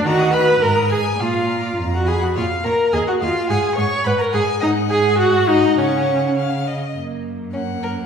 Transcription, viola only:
\new Staff \with { instrumentName = "Viola" } { \time 2/4 \key bes \phrygian \tempo 4 = 104 ges'8 ces''8 bes'8 aes'8 | f'4 r16 ges'16 aes'16 ges'16 | \key fis \major eis'8 ais'8 gis'16 fis'16 eis'8 | gis'8 cis''8 b'16 ais'16 gis'8 |
dis'8 gis'8 fis'8 dis'8 | cis'4 r4 | ais4 ais4 | }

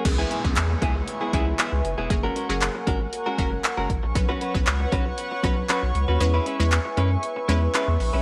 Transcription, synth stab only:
\new Staff \with { instrumentName = "Synth stab" } { \time 4/4 \key cis \dorian \tempo 4 = 117 <e b cis' gis'>8 r16 <e b cis' gis'>4 r8. <e b cis' e'>4 r8 | <fis ais cis' gis'>8 r16 <fis ais cis' gis'>4 r8. <fis ais cis' ais'>4 r8 | <fis b cis' b'>8 r16 <fis b cis' b'>4 r8. <fis b cis' b'>4 r8 | <gis cis' e' b'>8 r16 <gis cis' e' b'>4 r8. <gis cis' e' b'>4 r8 | }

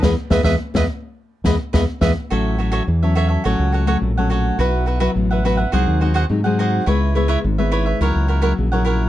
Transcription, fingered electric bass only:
\new Staff \with { instrumentName = "Fingered electric bass" } { \clef bass \time 4/4 \key e \major \tempo 4 = 105 e,16 r16 e,16 e,16 r16 e,16 r4 e,16 r16 e,16 r16 e,16 r16 | a,,4 e,4 a,,16 cis,8. ais,,4 | b,,4 a,,4 bis,,16 dis,8. gis,4 | cis,4 gis,,4 cis,16 cis,8. ais,,4 | }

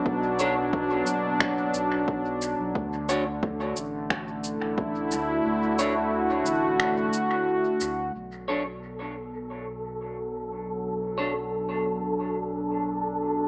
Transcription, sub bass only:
\new Staff \with { instrumentName = "Sub bass" } { \clef bass \time 4/4 \key b \minor \tempo 4 = 89 b,,4. fis,,4 b,,4~ b,,16 b,,16 | d,4. a,,4~ a,,16 a,,8. d,8 | d,4. a,,4 r4 d,8 | b,,1~ |
b,,1 | }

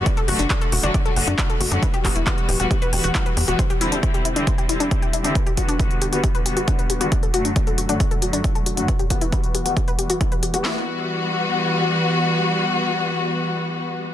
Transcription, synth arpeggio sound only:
\new Staff \with { instrumentName = "Synth arpeggio sound" } { \time 4/4 \key e \minor \tempo 4 = 136 d''16 a'16 fis'16 d'16 d''16 a'16 fis'16 d'16 d''16 a'16 fis'16 d'16 d''16 a'16 fis'16 d'16 | b'16 g'16 fis'16 e'16 b'16 r16 g'16 fis'16 g'16 b'16 g'16 fis'16 e'16 b'16 g'16 fis'16 | c''16 g'16 e'16 d'16 c''16 g'16 e'16 d'16 c''16 g'16 e'16 d'16 c''16 g'16 e'16 d'16 | b'16 g'16 fis'16 d'16 b'16 r16 g'16 fis'16 g'16 b'16 g'16 fis'16 d'16 b'16 g'16 fis'16 |
d''16 a'16 fis'16 d'16 d''16 a'16 fis'16 d'16 d''16 a'16 fis'16 d'16 d''16 a'16 fis'16 d'16 | b'16 g'16 fis'16 e'16 b'16 r16 g'16 fis'16 g'16 b'16 g'16 fis'16 e'16 b'16 g'16 fis'16 | e'8 r2. r8 | r1 | }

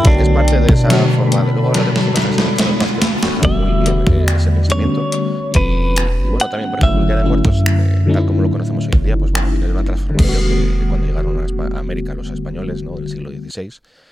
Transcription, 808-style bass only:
\new Staff \with { instrumentName = "808-style bass" } { \clef bass \time 4/4 \key e \dorian \tempo 4 = 71 b,,8. b,2. r16 | e,,8. e,4 r8. e,,8. g,,16 r8 | fis,,8. fis,4~ fis,16 a,8 fis,,4. | e,,1 | }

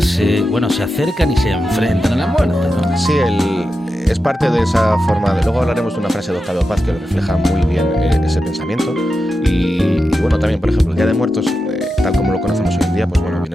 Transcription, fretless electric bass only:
\new Staff \with { instrumentName = "Fretless electric bass" } { \clef bass \time 4/4 \key f \minor \tempo 4 = 89 f,8 r4. c,16 r16 a,16 f,16 f,8 f,8~ | f,4. r8 f,16 r16 ees16 f,16 f,8. f,16 | ees,8 r4. bes,,16 r16 g,16 ees,16 ees,8. bes,,16 | ees,8 r4. bes,,16 r16 g,16 ees,16 ees,8. bes,,16 |
f,8 r4. c,16 r16 a,16 f,16 f,8 f,8 | }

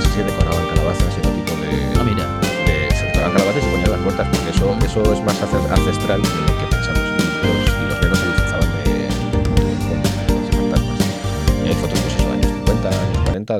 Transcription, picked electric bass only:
\new Staff \with { instrumentName = "Picked electric bass" } { \clef bass \time 4/4 \key g \minor \tempo 4 = 126 g,,8. f,,8 r16 g,,8 g,,8 r4 c,8 | f,,8. g,,8 r16 f,,8 g,,8 r4 c,8 | f,,8. c,8 r16 a,,8 c,8 r4 d,8 | g,,8. bes,,8 r16 g,,8 bes,,8 r4 g,,8 |
g,,8. f,,8 r16 g,,8 g,,8 r8 bes,,16 r16 g,,16 g,,16 | g,,8 g,,8 g,,8 r4 bes,,8 g,16 r16 g,,16 d,16 | g,,8 g,,8 bes,,8 r4 bes,,8 g,,8 f,,8 | }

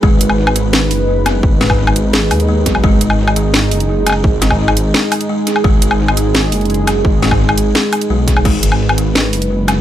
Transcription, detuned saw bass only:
\new Staff \with { instrumentName = "Detuned saw bass" } { \clef bass \time 4/4 \key gis \minor \tempo 4 = 171 gis,,2~ gis,,8 fis,,4. | gis,,2~ gis,,8 dis,4 b,,8 | gis,,2~ gis,,8 fis,,4. | gis,,2 r2 |
gis,,2~ gis,,8 fis,,4. | gis,,2 r4 b,,4 | gis,,2~ gis,,8 fis,,4. | }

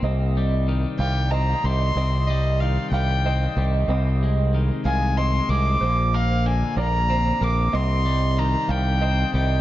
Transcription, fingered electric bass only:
\new Staff \with { instrumentName = "Fingered electric bass" } { \clef bass \time 6/8 \key c \minor \tempo 4. = 62 c,4. c,4 c,8 | c,4. c,4 c,8 | c,4. c,4 c,8 | bes,,4. bes,,4 bes,,8 |
c,4. c,4 c,8 | }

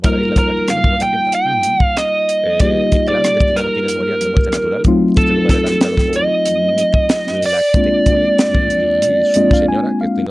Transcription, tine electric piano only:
\new Staff \with { instrumentName = "Tine electric piano" } { \time 4/4 \key ees \major \tempo 4 = 93 << { r1 | r1 | r1 | r2 r8 ees''16 f''16 aes''8 f''8 | } \\ { <g bes ees' f'>1 | <g bes ees' f' g'>2.~ <g bes ees' f' g'>8 <ges a c' ees' f'>8~ | <ges a c' ees' f'>2.~ <ges a c' ees' f'>8 r8 | <aes bes c' d' f'>2~ <aes bes c' d' f'>8 <aes bes c' d' f'>4. | } >> }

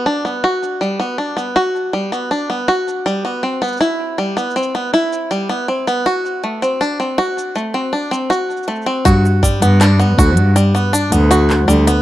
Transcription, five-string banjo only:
\new Staff \with { instrumentName = "Five-string banjo" } { \time 4/4 \key g \major \tempo 4 = 80 d'16 b16 fis'8 g16 b16 d'16 b16 fis'8 g16 b16 d'16 b16 fis'8 | g16 b16 c'16 b16 e'8 g16 b16 c'16 b16 e'8 g16 b16 c'16 b16 | fis'8 a16 c'16 d'16 c'16 fis'8 a16 c'16 d'16 c'16 fis'8 a16 c'16 | fis'8 g16 b16 d'16 b16 fis'8 g16 b16 d'16 b16 fis'8 g16 b16 | }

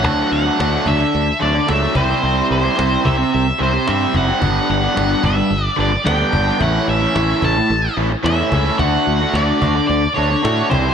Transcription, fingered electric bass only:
\new Staff \with { instrumentName = "Fingered electric bass" } { \clef bass \time 4/4 \key d \major \tempo 4 = 110 d,8 d,8 d,8 d,8 d,8 d,8 cis,8 c,8 | c,8 c,8 c,8 c,8 c,8 c,8 g,8 fis,,8 | g,,8 g,,8 g,,8 g,,8 g,,8 g,,8 d,8 g,,8 | a,,8 a,,8 a,,8 a,,8 a,,8 a,,8 e,8 cis,8 |
d,8 d,8 d,8 d,8 d,8 d,8 a,8 c,8 | }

